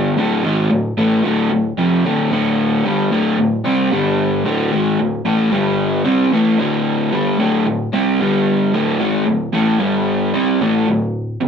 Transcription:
0.00 0.16 G2 medium
0.00 0.16 D3 medium
0.00 0.16 G3 medium
0.17 0.43 D2 medium
0.17 0.43 A2 loud
0.17 0.44 D3 loud
0.44 0.70 G#2 medium
0.44 0.70 D#3 loud
0.44 0.70 G#3 medium
0.71 0.92 D2 medium
0.71 0.92 A2 medium
0.97 1.23 A2 medium
0.97 1.24 E3 medium
0.97 1.24 A3 loud
1.24 1.50 D2 medium
1.24 1.50 A2 loud
1.24 1.51 D3 loud
1.51 1.72 D2 medium
1.51 1.72 A2 medium
1.78 2.04 F2 medium
1.78 2.04 C3 medium
1.78 2.04 F3 medium
2.05 2.30 D2 medium
2.05 2.30 A2 medium
2.05 2.31 D3 medium
2.31 2.84 D2 medium
2.31 2.84 A2 loud
2.31 2.84 D3 loud
2.84 3.10 G2 loud
2.84 3.11 D3 medium
2.84 3.11 G3 loud
3.11 3.37 D2 medium
3.11 3.38 A2 medium
3.11 3.38 D3 medium
3.38 3.60 D2 medium
3.38 3.60 A2 medium
3.64 3.91 C3 medium
3.64 3.91 G3 medium
3.64 3.91 C4 loud
3.91 4.44 G2 medium
3.91 4.44 D3 medium
3.91 4.45 G3 medium
4.45 4.71 D2 medium
4.45 4.71 A2 medium
4.45 4.71 D3 loud
4.72 4.98 G#2 medium
4.72 4.98 D#3 medium
4.72 4.98 G#3 medium
5.00 5.21 D2 medium
5.00 5.21 A2 medium
5.25 5.51 A2 medium
5.25 5.51 E3 medium
5.25 5.52 A3 loud
5.51 6.04 G2 loud
5.51 6.05 D3 medium
5.51 6.04 G3 loud
6.05 6.31 C3 medium
6.05 6.32 G3 medium
6.05 6.32 C4 loud
6.32 6.58 A2 medium
6.32 6.58 E3 medium
6.32 6.59 A3 loud
6.59 7.12 D2 loud
6.59 7.12 A2 loud
6.59 7.11 D3 loud
7.12 7.38 G2 loud
7.12 7.39 D3 loud
7.12 7.39 G3 loud
7.39 7.65 D2 medium
7.39 7.65 A2 medium
7.39 7.66 D3 medium
7.66 7.88 D2 medium
7.66 7.88 A2 medium
7.93 8.19 C3 medium
7.93 8.19 G3 medium
7.93 8.19 C4 loud
8.20 8.72 G2 medium
8.20 8.73 D3 medium
8.20 8.73 G3 medium
8.73 8.99 D2 medium
8.73 9.00 A2 loud
8.73 9.00 D3 loud
9.00 9.26 G#2 medium
9.00 9.26 D#3 medium
9.00 9.27 G#3 loud
9.26 9.48 D2 medium
9.26 9.48 A2 medium
9.53 9.79 A2 medium
9.53 9.80 E3 medium
9.53 9.80 A3 medium
9.80 10.33 G2 loud
9.80 10.33 D3 loud
9.80 10.33 G3 medium
10.33 10.60 C3 medium
10.33 10.60 G3 medium
10.33 10.60 C4 medium
10.61 10.87 A2 medium
10.61 10.87 E3 medium
10.61 10.87 A3 loud
10.87 11.36 D2 medium
10.87 11.36 A2 medium
11.41 11.48 D2 medium
11.41 11.48 B2 medium

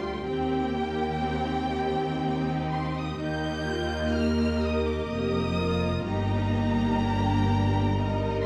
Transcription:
0.00 0.25 D2 medium
0.00 0.26 D2 medium
0.00 0.25 G3 medium
0.00 0.26 F4 medium
0.00 0.26 G4 medium
0.00 3.16 G5 medium
0.00 0.24 C6 loud
0.24 3.18 D#2 medium
0.24 0.73 C4 medium
0.24 1.21 G4 medium
0.24 2.18 G4 medium
0.24 2.66 G5 loud
0.74 1.23 A#3 medium
1.23 1.71 C4 medium
1.23 2.19 G4 medium
1.72 3.16 C4 medium
2.22 3.18 D#4 medium
2.22 3.17 G4 medium
2.72 2.95 C6 medium
2.96 3.19 D#6 medium
3.19 5.06 D#2 medium
3.19 5.07 A#3 medium
3.19 3.67 D#4 medium
3.19 4.13 G4 medium
3.19 6.01 D#5 medium
3.19 4.13 G6 loud
3.68 4.15 F4 medium
4.13 5.09 G4 medium
4.13 6.01 A#4 medium
4.13 4.61 F6 loud
4.63 4.86 D#6 medium
4.85 5.09 D6 medium
5.09 6.03 F1 medium
5.09 6.03 F2 medium
5.09 6.04 A#3 medium
5.09 5.57 G4 medium
5.09 6.05 D#6 loud
5.57 6.05 F4 medium
6.04 8.45 G1 medium
6.04 8.45 G2 medium
6.04 7.91 A#3 medium
6.04 7.01 D#4 medium
6.04 6.52 G4 medium
6.04 6.99 D#5 medium
6.04 8.36 A#5 loud
6.54 7.92 G4 medium
7.02 7.48 D4 medium
7.02 7.96 G5 medium
7.49 7.94 D4 medium
7.96 8.45 G3 medium
7.96 8.45 D#4 medium
7.96 8.45 A#4 medium
7.96 8.45 D#5 medium

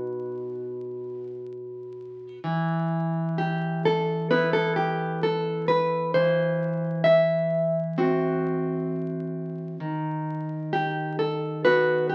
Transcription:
0.00 2.38 B2 medium
0.00 2.38 B3 soft
0.00 2.39 D#4 soft
0.00 1.41 F#4 medium
2.44 6.11 E3 medium
3.38 3.83 G4 medium
3.85 4.29 A4 loud
4.30 6.11 B3 medium
4.30 6.12 E4 medium
4.30 4.53 B4 loud
4.53 4.76 A4 loud
4.76 5.21 G4 medium
5.23 5.68 A4 loud
5.68 6.13 B4 loud
6.14 9.75 E3 medium
6.14 7.01 C5 loud
7.04 9.75 E5 loud
7.98 9.76 C4 medium
7.98 9.76 F#4 medium
9.80 12.14 D#3 medium
10.73 11.16 G4 loud
11.19 11.62 A4 medium
11.64 12.14 B3 medium
11.64 12.14 F#4 medium
11.64 12.07 B4 loud
12.09 12.14 G4 medium

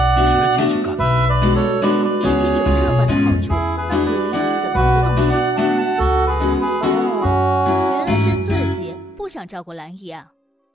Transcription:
0.00 0.29 B1 medium
0.00 0.56 D5 medium
0.00 0.56 F#5 loud
0.16 0.38 A3 medium
0.16 0.38 B3 medium
0.16 0.38 D4 medium
0.16 0.39 F#4 medium
0.58 0.79 A3 medium
0.58 0.79 B3 medium
0.58 0.80 D4 medium
0.58 0.80 F#4 loud
0.99 1.53 B1 medium
0.99 1.25 B4 loud
0.99 1.28 E5 loud
1.29 1.54 B4 medium
1.29 1.54 D5 medium
1.41 1.63 G#3 medium
1.41 1.63 B3 medium
1.41 1.63 D4 medium
1.41 1.63 F#4 medium
1.55 1.81 A4 medium
1.55 1.84 C#5 medium
1.82 2.04 G#3 medium
1.82 2.04 B3 medium
1.82 2.04 D4 medium
1.82 2.04 F#4 medium
1.82 2.03 B4 medium
1.82 2.03 D5 medium
2.04 2.23 B4 medium
2.04 2.25 D5 medium
2.23 2.51 C#2 medium
2.23 2.57 G#3 medium
2.23 2.57 B3 medium
2.23 2.57 C#4 medium
2.23 2.57 F#4 medium
2.23 3.03 G#4 medium
2.23 3.03 C#5 loud
2.65 2.80 C#2 loud
2.65 2.87 G#3 medium
2.65 2.87 B3 medium
2.65 2.87 C#4 medium
2.65 2.87 F4 medium
2.87 3.05 B2 medium
3.08 3.27 G#2 medium
3.08 3.29 G#3 medium
3.08 3.29 B3 medium
3.08 3.30 C#4 medium
3.08 3.30 F4 medium
3.29 3.47 F2 medium
3.49 4.04 E2 medium
3.49 3.76 E4 medium
3.49 3.76 G#4 loud
3.77 4.03 G#4 medium
3.77 4.04 B4 medium
3.91 4.13 G#3 medium
3.91 4.13 D4 medium
3.91 4.13 E4 medium
3.91 4.13 F#4 medium
4.05 4.31 B4 medium
4.05 4.32 D5 medium
4.32 4.55 G#3 medium
4.32 4.55 D4 medium
4.32 4.55 E4 medium
4.32 4.55 F#4 medium
4.32 4.72 D5 medium
4.32 4.75 F#5 medium
4.75 5.29 B1 medium
4.75 5.01 F#4 medium
4.75 5.02 B4 loud
5.02 5.29 B4 medium
5.02 5.31 D5 medium
5.16 5.38 A3 medium
5.16 5.38 B3 medium
5.16 5.38 D4 medium
5.16 5.38 F#4 medium
5.30 5.57 D5 medium
5.30 5.57 F#5 loud
5.57 5.79 A3 medium
5.57 5.79 B3 medium
5.57 5.79 D4 medium
5.57 5.80 F#4 medium
5.57 5.78 F#5 medium
5.57 5.76 A5 medium
5.78 5.98 F#5 medium
5.78 5.99 A5 medium
5.98 6.53 C#2 medium
5.98 6.25 F#4 loud
5.98 6.27 A4 loud
6.27 6.54 G#4 medium
6.27 6.52 B4 medium
6.40 6.62 G#3 medium
6.40 6.62 B3 medium
6.40 6.62 C#4 medium
6.40 6.62 F#4 medium
6.61 6.81 G#4 medium
6.61 6.82 B4 medium
6.81 7.04 G#3 medium
6.81 7.04 B3 medium
6.81 7.04 C#4 medium
6.81 7.02 F#4 medium
6.81 7.05 F#4 medium
6.81 7.04 A4 medium
7.03 7.22 E4 medium
7.03 7.24 G#4 medium
7.22 7.78 F#2 medium
7.22 8.03 C#4 medium
7.22 8.02 F#4 loud
7.66 7.87 F#3 medium
7.66 7.87 A3 medium
7.66 7.88 C#4 medium
7.66 7.88 E4 medium
8.07 8.27 G#2 medium
8.07 8.29 F#3 medium
8.07 8.29 A3 medium
8.07 8.30 C#4 medium
8.07 8.30 E4 medium
8.29 8.47 F#2 medium
8.49 8.69 F#1 medium
8.49 8.70 F#3 medium
8.49 8.70 A3 medium
8.49 8.70 C#4 medium
8.49 8.70 E4 medium

